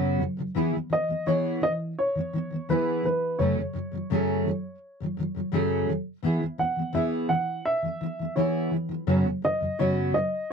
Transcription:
Already playing: F#2 C#3 F#3 B3 C#4 F#4
0.20 F#2 C#3 F#3
0.37 F#2 C#3 F#3
0.55 E3 B3 E4 G#4
0.73 E3 B3
0.90 E3 B3 D#5
1.08 E3 B3
1.26 E3 B3 E4 G#4 C#5
1.61 E3 B3 D#5
1.99 C#5
2.15 E3 B3
2.33 E3 B3
2.51 E3 B3
2.69 E3 B3 E4 G#4 B4
3.04 E3 B3 B4
3.39 F#2 C#3 F#3 A3 C#4 G#4 C#5
3.56 F#2 C#3 F#3
3.73 F#2 C#3 F#3
3.92 F#2 C#3 F#3
4.10 F#2 C#3 F#3 A3 C#4 G#4
4.46 F#2 C#3 F#3
5.00 F#2 C#3 F#3
5.17 F#2 C#3 F#3
5.35 F#2 C#3 F#3
5.52 F#2 C#3 F#3 A3 C#4 G#4
5.87 F#2 C#3 F#3
6.22 E3 B3 E4 G#4
6.40 E3 B3
6.58 E3 B3 F#5
6.76 E3 B3
6.93 E3 B3 E4 G#4 E5
7.29 E3 B3 F#5
7.65 E5
7.82 E3 B3
8.01 E3 B3
8.19 E3 B3
8.36 E3 B3 E4 G#4 C#5
8.71 E3 B3
8.89 E3 B3
9.07 F#2 C#3 F#3 B3 C#4 F#4
9.25 F#2 C#3 F#3
9.42 F#2 C#3 F#3 D#5
9.61 F#2 C#3 F#3
9.79 F#2 C#3 F#3 B3 C#4 F#4 C#5
10.14 F#2 C#3 F#3 D#5

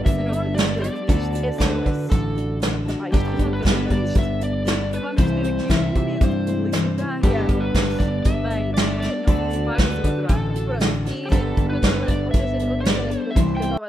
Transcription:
Already playing: G3 B3 D4 A4
0.05 G1 G3 B3 D4 A4 E5, kick, closed hi-hat
0.32 B3 D4 A4, closed hi-hat
0.55 G3 D4 D5, snare, closed hi-hat
0.59 B3 A4
0.81 B3 D4 A4 D5, closed hi-hat
1.07 D2 D3 D4 F#4 A4, kick, closed hi-hat
1.33 D4 F#4 A4, closed hi-hat
1.58 D2 D3 D4 F#4 A4 B4, kick, snare, closed hi-hat
1.83 D3 D4 F#4 A4, kick, closed hi-hat
2.09 A1 D3 D4 F#4 A4, kick, closed hi-hat
2.35 D4 F#4 A4, closed hi-hat
2.60 D3 D4 F#4 A4, snare, closed hi-hat
2.86 D4 F#4 A4, snare, closed hi-hat
3.12 G1 G3 B3 D4 G4 A4, kick, closed hi-hat
3.37 G1 B3 D4 A4, kick, closed hi-hat
3.53 B4
3.62 G1 G3 B3 D4 A4, kick, closed hi-hat
3.66 snare
3.88 G1 B3 D4 A4 D5, kick, closed hi-hat
4.14 G1 G3 B3 D4 A4, kick, closed hi-hat
4.19 E5
4.40 B3 D4 A4 D5, closed hi-hat
4.65 G3 B3 D4 A4, snare, closed hi-hat
4.91 B3 D4 A4 B4, closed hi-hat
5.17 C2 C3 E3 G3 C4 E4 C5, kick, closed hi-hat
5.43 G3 C4 E4 C5, closed hi-hat
5.58 snare
5.68 C2 C3 E3 G3 C4 E4 C5 E5, kick, snare, closed hi-hat
5.95 C3 G3 C4 E4 C5, kick, closed hi-hat
6.21 G2 G3 C4 E4 C5, kick, closed hi-hat
6.47 G3 C4 E4 C5, closed hi-hat
6.72 C3 E3 G3 C4 E4 C5, snare, closed hi-hat
6.97 C4 E4 C5, closed hi-hat
7.02 G3
7.23 G1 G3 B3 D4 G4 A4, kick, closed hi-hat
7.48 G1 A4, kick, closed hi-hat
7.53 B3 D4
7.60 B4
7.74 G1 G3 B3 D4 A4, kick, snare, closed hi-hat
7.98 G1 B3 A4 D5, kick, closed hi-hat
8.03 D4
8.22 G1 E5, kick, closed hi-hat
8.27 G3 B3 D4 A4
8.50 B3 A4, closed hi-hat
8.55 D4
8.74 G3 D5, snare, closed hi-hat
8.78 B3 D4 A4
9.00 D5, snare, closed hi-hat
9.04 B3 D4 A4
9.27 D2 D3 D4 F#4 A4, kick, closed hi-hat
9.53 D4 F#4 A4, closed hi-hat
9.75 D2 B4, kick, closed hi-hat
9.79 D3 D4 F#4 A4, snare
10.04 D3 D4 F#4 A4, kick, closed hi-hat
10.28 A1 D3 D4 F#4 A4, kick, closed hi-hat
10.54 D4 F#4 A4, closed hi-hat
10.79 D3 D4 F#4 A4, snare, closed hi-hat
11.05 D4 F#4 A4, snare, closed hi-hat
11.26 G3 D4 G4
11.30 G1 B3 A4, kick, closed hi-hat
11.55 G1 B3 D4 A4, kick, closed hi-hat
11.70 B4
11.82 G1 G3 B3 D4 A4, kick, snare, closed hi-hat
12.07 G1 B3 D4 A4 D5, kick, closed hi-hat
12.31 G1 G3 D4 E5, kick, closed hi-hat
12.36 B3 A4
12.59 B3 D4 A4, closed hi-hat
12.81 D5
12.85 G3 B3 D4 A4, snare, closed hi-hat
13.10 B3 D4 A4, closed hi-hat
13.31 E5
13.36 C2 C3 E3 G3 C4 E4 C5, kick, closed hi-hat
13.57 G5
13.62 G3 C4 E4 C5, closed hi-hat

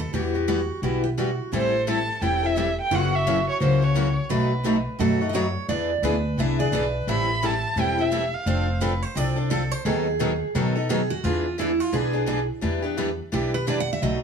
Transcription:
0.00 A4
0.14 E2 E3 G3 B3 F#4 G4
0.34 G3 B3 F#4
0.48 E3 G3 B3 F#4
0.82 B1 E3 G3 B3 E4 F#4
1.04 G4
1.18 E3 G3 B3 F#4
1.53 A1 E3 G3 C4 E4 A4
1.57 C5
1.87 E3 G3 C4 E4 A4 A5
2.22 E1 E3 G3 C4 E4 A4 G5
2.43 C4 E4 A4 E5
2.57 E3 G3 C4 E4 A4
2.81 G5
2.91 F#1 C#3 E3 F#3 A#3 C#4 E4 F#4 A#4
2.95 F#5
3.15 E5
3.27 C#3 E3 F#3 A#3 C#4 E4 F#4 A#4
3.50 C#5
3.60 C#2 C#3 E3 F#3 A#3 C#4 E4 F#4 A#4 C5
3.82 A#3 C#4 F#4 C#5
3.95 C#3 E3 F#3 A#3 C#4 E4 F#4 A#4
4.30 B1 B2 F#3 A3 D#4 F#4 B4
4.65 B2 F#3 A3 D#4 F#4 B4
4.99 F#2 B2 F#3 A3 D#4 F#4 A4 B4
5.21 A3 D#4 F#4
5.29 D#5
5.34 B2 F#3 A3 D#4 F#4 B4 C#5
5.69 E2 E3 B3 D4 G#4 B4 D5
6.02 D2 E3 B3 D4 G#4 B4
6.37 C2 E3 B3 D4 G#4 B4 E5
6.59 B3 D4 G#4 D5
6.72 B1 E3 B3 D4 G#4 B4
7.07 A1 E3 G3 C4 E4 A4 E5 B5
7.42 E3 G3 C4 E4 A4 A5
7.76 E1 E3 G3 C4 E4 A4
7.81 G5
7.98 C4 E4 A4 E5
8.12 E3 G3 C4 E4 A4
8.34 F5
8.46 F1 F3 C4 D4 A4 C5
8.81 F3 C4 D4 A4 B4
9.02 C5
9.16 C2 F3 C4 D4 A4 D5
9.36 C4 D4 A4
9.50 F3 C4 D4 A4
9.71 C5
9.85 D#2 D#3 F#3 B3 D#4 G#4 A4
10.20 D#3 F#3 B3 D#4 A4
10.55 B2 D#3 F#3 B3 D#4 A4
10.76 B3 D#4 A4
10.89 D#3 F#3 B3 D#4 G#4 A4
11.10 F#4
11.24 E2 E3 B3 D4 F4 G#4 B4
11.58 E3 B3 D4 E4 G#4 B4
11.80 F4
11.92 B1 E3 B3 D4 G#4 B4
12.13 B3 D4 G#4
12.26 E3 B3 D4 G#4 B4
12.61 E2 E3 G3 B3 D4 E4 G4 B4
12.82 B3 D4 G4
12.97 E3 G3 B3 D4 E4 G4 B4
13.32 B1 E3 G3 B3 D4 E4 G4 B4
13.54 B4
13.67 E3 G3 B3 D4 E4 G4 B4 D5
13.80 F#5
13.93 E5
14.02 B1 B2 F#3 A3 D#4 F#4 B4 D#5

